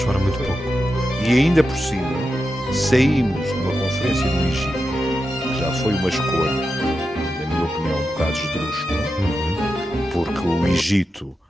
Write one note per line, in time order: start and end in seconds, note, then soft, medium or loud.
0.00 0.51 B1 medium
0.00 0.48 B2 medium
0.00 0.51 B2 medium
0.00 1.22 D4 medium
0.00 1.23 F4 medium
0.00 1.24 G4 medium
0.00 0.10 B4 medium
0.07 0.44 C5 medium
0.07 0.42 C6 medium
0.07 0.42 C6 loud
0.24 0.32 G4 medium
0.41 0.59 D5 medium
0.41 0.59 D6 medium
0.41 0.60 D6 loud
0.59 1.20 B1 medium
0.59 1.20 B2 medium
0.59 1.18 B2 medium
0.59 0.67 G4 medium
0.59 0.93 B4 medium
0.59 0.94 B5 medium
0.59 0.94 B5 loud
0.93 1.01 G4 medium
0.93 1.11 C5 loud
0.93 1.10 C6 medium
0.93 1.11 C6 loud
1.10 1.30 D5 medium
1.10 1.28 D6 medium
1.10 1.29 D6 loud
1.24 2.60 C4 medium
1.24 2.61 D#4 medium
1.24 2.62 G4 medium
1.24 1.45 G5 loud
1.28 1.89 C2 medium
1.28 1.89 C3 medium
1.28 1.87 C3 medium
1.28 1.36 D#4 medium
1.28 1.46 G4 loud
1.28 1.35 G5 loud
1.45 1.65 F4 medium
1.45 1.62 F5 medium
1.45 1.63 F5 medium
1.62 1.71 D#4 medium
1.62 1.97 G4 medium
1.62 1.96 G5 loud
1.62 1.97 G5 medium
1.97 2.58 C2 medium
1.97 2.58 C3 loud
1.97 2.55 C3 medium
1.97 2.06 D#4 medium
1.97 2.17 G#4 loud
1.97 2.15 G#5 loud
2.14 2.30 A#4 loud
2.14 2.31 A#5 medium
2.14 2.32 A#5 loud
2.31 2.40 D#4 medium
2.31 2.68 C5 loud
2.31 2.66 C6 loud
2.61 3.98 B3 medium
2.61 3.98 F4 medium
2.61 3.99 G4 medium
2.61 2.83 B5 loud
2.65 3.27 G1 medium
2.65 3.24 G2 medium
2.65 3.27 G2 medium
2.65 2.74 B3 medium
2.65 2.85 B4 loud
2.65 2.83 B5 loud
2.83 3.02 G#4 medium
2.83 2.90 G#5 medium
2.83 2.91 G#5 loud
3.00 3.09 B3 medium
3.00 3.34 G4 medium
3.00 3.34 G5 medium
3.00 3.35 G5 loud
3.34 3.96 G1 medium
3.34 3.93 G2 medium
3.34 3.96 G2 loud
3.34 3.43 B3 medium
3.34 3.51 B4 loud
3.34 3.41 B5 loud
3.34 3.52 B5 loud
3.51 3.71 C5 loud
3.51 3.69 C6 loud
3.51 3.70 C6 loud
3.68 3.77 B3 medium
3.68 4.06 D5 loud
3.68 4.03 D6 loud
3.68 4.04 D6 loud
4.00 6.74 C4 medium
4.00 4.11 C4 medium
4.00 6.75 D#4 medium
4.00 6.76 G4 medium
4.00 4.21 D#6 loud
4.04 4.65 C2 loud
4.04 4.62 C3 medium
4.04 4.65 C3 loud
4.04 4.23 D#5 loud
4.04 4.22 D#6 loud
4.21 4.56 F5 loud
4.21 4.55 F6 loud
4.21 4.56 F6 loud
4.39 4.47 C4 medium
4.55 4.73 D#5 loud
4.55 4.62 D#6 medium
4.55 4.74 D#6 loud
4.72 5.34 C2 medium
4.72 5.31 C3 medium
4.72 5.34 C3 loud
4.72 4.81 C4 medium
4.72 4.81 C5 loud
4.72 4.90 C6 loud
4.72 4.91 C6 loud
4.90 5.24 A#4 loud
4.90 5.25 A#5 medium
4.90 5.25 A#5 loud
5.07 5.15 C4 medium
5.24 5.43 F5 loud
5.24 5.42 F6 loud
5.24 5.43 F6 loud
5.41 6.03 C2 medium
5.41 6.00 C3 medium
5.41 6.03 C3 medium
5.41 5.51 C4 medium
5.41 5.59 D#5 loud
5.41 5.59 D#6 loud
5.41 5.60 D#6 loud
5.59 5.93 F5 loud
5.59 5.94 F6 loud
5.77 5.85 C4 medium
5.94 6.13 G5 loud
5.94 6.11 G6 loud
5.94 6.12 G6 loud
6.11 6.72 C2 medium
6.11 6.70 C3 medium
6.11 6.73 C3 loud
6.11 6.19 C4 medium
6.11 6.47 D#5 loud
6.11 6.45 D#6 loud
6.46 6.54 C4 medium
6.46 6.62 F5 loud
6.46 6.63 F6 loud
6.46 6.53 F6 loud
6.63 6.70 G5 loud
6.63 6.80 G6 loud
6.63 6.81 G6 loud
6.76 8.12 C4 medium
6.76 8.13 D#4 medium
6.76 8.14 G4 medium
6.80 6.89 D#2 loud
6.80 7.11 D#3 medium
6.80 6.89 D#3 loud
6.80 6.89 C4 medium
6.80 6.97 G4 loud
6.80 6.87 G5 loud
6.80 6.98 G5 loud
6.98 7.17 F4 medium
6.98 7.05 F5 medium
6.98 7.06 F5 loud
7.15 7.24 D#2 medium
7.15 7.46 D#3 medium
7.15 7.24 D#3 loud
7.15 7.23 C4 medium
7.15 7.49 G4 loud
7.15 7.49 G5 loud
7.49 7.58 D#2 medium
7.49 7.80 D#3 medium
7.49 7.58 D#3 loud
7.49 7.57 C4 medium
7.49 7.66 G#4 loud
7.49 7.56 G#5 loud
7.49 7.66 G#5 loud
7.66 7.86 A#4 loud
7.66 7.83 A#5 loud
7.66 7.75 A#5 loud
7.84 7.92 D#2 medium
7.84 8.15 D#3 medium
7.84 7.92 D#3 medium
7.84 7.92 C4 medium
7.84 8.19 C5 loud
7.84 8.18 C6 loud
8.14 9.51 A#3 medium
8.14 9.52 F4 medium
8.14 9.53 A#4 medium
8.18 8.27 D2 medium
8.18 8.50 D3 medium
8.18 8.27 D3 loud
8.18 8.27 A#3 medium
8.18 8.55 D5 loud
8.18 8.53 D6 loud
8.53 8.62 D2 medium
8.53 8.84 D3 medium
8.53 8.62 D3 medium
8.53 8.62 A#3 medium
8.53 8.90 D#5 loud
8.53 8.88 D#6 loud
8.88 8.97 D2 medium
8.88 9.20 D3 medium
8.88 8.97 D3 loud
8.88 8.97 A#3 medium
8.88 9.08 D5 loud
8.88 9.05 D6 loud
8.88 8.95 D6 loud
9.05 9.23 C5 loud
9.05 9.12 C6 loud
9.05 9.23 C6 loud
9.23 9.32 D2 medium
9.23 9.54 D3 medium
9.23 9.32 D3 medium
9.23 9.31 A#3 medium
9.23 9.57 A#4 loud
9.23 9.57 A#5 loud
9.23 9.58 A#5 loud
9.54 10.80 C4 medium
9.54 10.80 D#4 medium
9.54 10.80 G#4 medium
9.58 9.66 C2 loud
9.58 9.89 C3 medium
9.58 9.66 C3 medium
9.58 9.66 G#3 medium
9.58 9.77 G#4 loud
9.58 9.75 G#5 loud
9.75 9.92 F4 loud
9.75 9.92 F5 medium
9.75 9.83 F5 loud
9.92 10.01 C2 medium
9.92 10.24 C3 medium
9.92 10.01 C3 medium
9.92 10.01 G#3 medium
9.92 10.29 G4 medium
9.92 10.27 G5 medium
9.92 10.27 G5 loud
10.27 10.35 C2 medium
10.27 10.36 C3 medium
10.27 10.59 C3 medium
10.27 10.35 G#3 medium
10.27 10.44 G#4 loud
10.27 10.44 G#5 loud
10.44 10.64 A#4 loud
10.44 10.61 A#5 loud
10.44 10.53 A#5 loud
10.61 10.70 C2 medium
10.61 10.70 C3 medium
10.61 10.80 C3 medium
10.61 10.69 G#3 medium
10.61 10.80 C5 loud
10.61 10.80 C6 loud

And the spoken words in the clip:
fora muito é. pouco. E ainda por cima, saímos de uma conferência no Egito, que já foi uma escolha, na minha opinião, um bocado esdrúxula, uhum. Porque o Egito